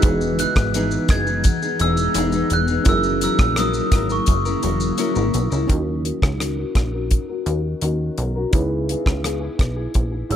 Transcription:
Already playing: ambient pad E3 G#3, glockenspiel F#6
0.00 analog synth bass E1, nylon-string guitar E3 B3, ambient pad B3 D#4, tine electric piano D#4 F#4 G#4, kick, closed hi-hat, shaker
0.04 nylon-string guitar D#4 G#4, tine electric piano B4
0.21 shaker
0.39 nylon-string guitar E3 B3 D#4 G#4, glockenspiel F#6, closed hi-hat, shaker
0.56 analog synth bass G#1, kick, cross-stick, shaker
0.74 nylon-string guitar E3 B3 D#4 G#4, closed hi-hat, shaker
0.91 shaker
1.09 analog synth bass F#1, nylon-string guitar E3 B3 D#4 G#4, glockenspiel G#6, kick, cross-stick, closed hi-hat, shaker
1.27 nylon-string guitar B3 D#4 G#4, shaker
1.44 kick, closed hi-hat, shaker
1.62 nylon-string guitar B3 D#4 G#4, shaker
1.79 analog synth bass E1, nylon-string guitar E3 B3 D#4 G#4, glockenspiel E6, closed hi-hat, shaker
1.97 shaker
2.15 analog synth bass E1, nylon-string guitar E3 B3 D#4 G#4, closed hi-hat, shaker
2.32 nylon-string guitar B3 D#4 G#4, shaker
2.50 analog synth bass E1, glockenspiel F#6, closed hi-hat, shaker
2.68 nylon-string guitar B3 D#4 G#4, shaker
2.84 analog synth bass F#1, ambient pad C#3 F#3 A#3 E4, nylon-string guitar F#3 C#4 E4, tine electric piano C#4 E4 G#4, kick, closed hi-hat, shaker
2.88 nylon-string guitar A#4, tine electric piano A#4, glockenspiel E6
3.03 shaker
3.21 nylon-string guitar F#3 C#4 E4 A#4, glockenspiel E6, closed hi-hat, shaker
3.39 analog synth bass A#1, glockenspiel E6, kick, cross-stick, shaker
3.56 nylon-string guitar F#3 C#4 E4 A#4, glockenspiel D#6, cross-stick, closed hi-hat, shaker
3.74 shaker
3.92 analog synth bass G#1, nylon-string guitar F#3 C#4 E4 A#4, kick, cross-stick, closed hi-hat, shaker
4.10 nylon-string guitar C#4 E4 A#4, glockenspiel C#6, shaker
4.26 analog synth bass F#1, kick, closed hi-hat, shaker
4.45 nylon-string guitar C#4 E4 A#4, shaker
4.62 analog synth bass E1, nylon-string guitar F#3 C#4 E4 A#4, closed hi-hat, shaker
4.80 shaker
4.98 nylon-string guitar F#3 C#4 E4 A#4, closed hi-hat, shaker
5.15 analog synth bass G#1, nylon-string guitar C#4 E4 A#4, shaker
5.34 analog synth bass B1, closed hi-hat, shaker
5.50 analog synth bass C#2, nylon-string guitar C#4 E4 A#4, shaker
5.67 analog synth bass D#2, nylon-string guitar D#3 C#4 F#4 A#4, tine electric piano C#4 D#4 F#4, kick, closed hi-hat
5.73 tine electric piano A#4
6.03 nylon-string guitar D#3 C#4 F#4 A#4, closed hi-hat
6.22 analog synth bass C#2, kick, cross-stick
6.39 nylon-string guitar D#3 C#4 F#4 A#4, glockenspiel F#6, cross-stick, closed hi-hat
6.57 nylon-string guitar C#4 F#4 A#4
6.75 analog synth bass A#1, kick, cross-stick, closed hi-hat
6.93 nylon-string guitar C#4 F#4 A#4
7.11 kick, closed hi-hat
7.29 nylon-string guitar C#4 F#4 A#4
7.46 analog synth bass D#2, nylon-string guitar D#3 C#4 F#4 A#4, closed hi-hat
7.82 analog synth bass D#2, nylon-string guitar D#3 C#4 F#4 A#4, closed hi-hat
8.18 analog synth bass B1, nylon-string guitar D#3 C#4 F#4 A#4, closed hi-hat
8.36 nylon-string guitar C#4 F#4 A#4
8.51 analog synth bass C#2, nylon-string guitar C#3 B3 E4 G#4, tine electric piano D#4 E4 G#4, kick, closed hi-hat
8.56 tine electric piano B4
8.89 nylon-string guitar C#3 B3 E4 G#4, closed hi-hat
9.06 analog synth bass C#2, kick, cross-stick
9.24 nylon-string guitar C#3 B3 E4 G#4, cross-stick, closed hi-hat
9.41 nylon-string guitar B3 E4 G#4
9.59 analog synth bass B1, kick, cross-stick, closed hi-hat
9.76 nylon-string guitar B3 E4 G#4
9.94 analog synth bass A#1, kick, closed hi-hat
10.11 nylon-string guitar B3 E4 G#4
10.29 analog synth bass G#1, nylon-string guitar C#3 B3 E4, tine electric piano D#4 E4 G#4 C#5, glockenspiel E6, closed hi-hat

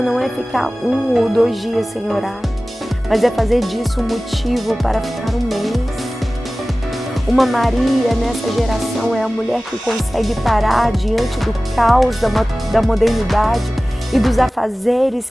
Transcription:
Already playing: grand piano B2 B3 D4 F#4 D5, violin section G#5 G#6
0.21 grand piano B2 B3 D4 F#4 D5
0.55 grand piano A2 A3 E4 G#4 C#5
0.92 grand piano A2 A3 E4 G#4 C#5
1.16 grand piano A2 A3 E4 G#4 E5
1.39 grand piano A2 A3 E4 G#4 C#5
1.73 grand piano A2 A3 E4 G#4 E5
2.10 grand piano A2 A3 E4 G#4 C#5
2.44 grand piano A3 E4 F#4 C#5, violin section E5 C#6, kick, snare, closed hi-hat, riser
2.57 closed hi-hat
2.68 open hi-hat
2.81 grand piano A3 E4 F#4 C#5, snare
2.91 kick, closed hi-hat
3.04 grand piano A3 E4 F#4 E5, closed hi-hat
3.15 snare, open hi-hat
3.28 grand piano A3 E4 F#4 C#5, closed hi-hat
3.38 kick, snare, closed hi-hat
3.52 closed hi-hat
3.62 grand piano A3 E4 F#4 C#5, open hi-hat
3.86 kick, closed hi-hat
3.99 grand piano A3 E4 F#4 C#5, closed hi-hat
4.09 snare, open hi-hat
4.33 grand piano E3 B3 E4 G#4 D5, kick, snare, closed hi-hat
4.46 closed hi-hat
4.56 open hi-hat
4.70 grand piano E3 B3 E4 G#4 D5, closed hi-hat
4.80 kick, closed hi-hat
4.93 grand piano E3 B3 E4 G#4 E5, closed hi-hat
5.04 snare, open hi-hat
5.17 grand piano E3 B3 E4 G#4 D5, closed hi-hat
5.27 kick, snare, closed hi-hat
5.41 closed hi-hat
5.51 grand piano E3 B3 E4 G#4 D5, open hi-hat
5.64 snare
5.75 kick, closed hi-hat
5.88 grand piano B2 B3 D4 F#4 D5, closed hi-hat
5.98 snare, open hi-hat
6.12 closed hi-hat
6.22 grand piano B2 B3 D4 F#4 D5, kick, snare, closed hi-hat
6.35 closed hi-hat
6.45 snare, open hi-hat
6.59 grand piano B2 B3 D4 F#4 D5
6.69 kick, snare, closed hi-hat
6.82 grand piano B2 B3 D4 F#4 E5, closed hi-hat
6.93 snare, open hi-hat
7.06 grand piano B2 B3 D4 F#4 D5, closed hi-hat
7.16 kick, snare, closed hi-hat
7.30 closed hi-hat
7.40 grand piano B2 B3 D4 F#4 D5, snare, open hi-hat
7.64 kick, snare, closed hi-hat
7.77 grand piano B2 B3 D4 F#4 D5, closed hi-hat
7.87 snare, open hi-hat
8.11 grand piano A2 A3 E4 G#4 C#5, kick, snare, closed hi-hat
8.24 snare, closed hi-hat
8.34 snare, open hi-hat
8.48 grand piano A2 A3 E4 G#4 C#5, snare, closed hi-hat
8.58 kick, snare, closed hi-hat
8.71 grand piano A2 A3 E4 G#4 E5, snare, closed hi-hat
8.82 snare, open hi-hat
8.95 grand piano A2 A3 E4 G#4 C#5, snare, closed hi-hat
9.05 reverse cymbal
9.66 clap
9.90 clap
10.00 fm bass F#1, grand piano A3 E4 F#4 C#5, violin section E5 C#6, kick, closed hi-hat, crash, impact
10.13 closed hi-hat
10.24 open hi-hat
10.37 fm bass F#1, grand piano A3 E4 F#4 C#5
10.47 kick, clap, closed hi-hat
10.61 fm bass F#1, grand piano A3 E4 F#4 E5, closed hi-hat
10.71 open hi-hat
10.84 fm bass F#1, grand piano A3 E4 F#4 C#5, closed hi-hat
10.94 kick, closed hi-hat
11.08 closed hi-hat
11.18 fm bass F#1, grand piano A3 E4 F#4 C#5, finger snap, open hi-hat
11.31 clap
11.42 kick, clap, closed hi-hat
11.55 fm bass F#1, grand piano A3 E4 F#4 C#5, closed hi-hat
11.65 open hi-hat
11.89 fm bass E1, grand piano E3 B3 E4 G#4 D5, kick, closed hi-hat
12.02 finger snap, closed hi-hat
12.13 open hi-hat
12.26 fm bass E1, grand piano E3 B3 E4 G#4 D5
12.36 kick, clap, closed hi-hat
12.49 fm bass E1, grand piano E3 B3 E4 G#4 E5, closed hi-hat
12.60 open hi-hat
12.73 fm bass E1, grand piano E3 B3 E4 G#4 D5, closed hi-hat
12.83 kick, closed hi-hat
12.97 closed hi-hat
13.07 fm bass E1, grand piano E3 B3 E4 G#4 D5, finger snap, open hi-hat
13.20 clap, closed hi-hat
13.31 kick, clap, closed hi-hat
13.44 fm bass B1, grand piano B2 B3 D4 F#4 D5, closed hi-hat
13.54 open hi-hat
13.67 closed hi-hat
13.78 fm bass B1, grand piano B2 B3 D4 F#4 D5, kick, closed hi-hat
13.91 closed hi-hat
14.01 open hi-hat
14.15 fm bass B1, grand piano B2 B3 D4 F#4 D5
14.25 kick, clap, closed hi-hat
14.38 fm bass B1, grand piano B2 B3 D4 F#4 E5, closed hi-hat

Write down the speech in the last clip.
não é ficar um ou dois dias sem orar, mas é fazer disso um motivo para ficar um mês uma Maria nessa geração é a mulher que consegue parar diante do caos da, da modernidade e dos afazeres